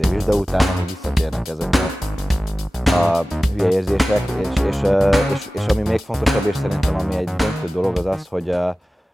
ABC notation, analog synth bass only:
X:1
M:4/4
L:1/16
Q:"Swing 16ths" 1/4=106
K:G#dor
V:1 name="Analog synth bass" clef=bass
F,,,3 F,,, F,,2 z C,, z A,,, z F,,, F,, z G,,, =G,,, | G,,,3 B,,, G,,2 z D,, G,, G,, z C,, z B,,, B,,, ^B,,, | C,,3 C,, C,2 z G,, z E,, z C,, C, z C,, =D,, | D,,3 F,, D,2 z A,, D, D, z F,, z D,, C,, =D,, |]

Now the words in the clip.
év is, de utána még visszatérnek ezek a, a hülye érzések, és, és, uh, és, és, ami még fontosabb, és szerintem ami egy döntő dolog az az, hogy, uh,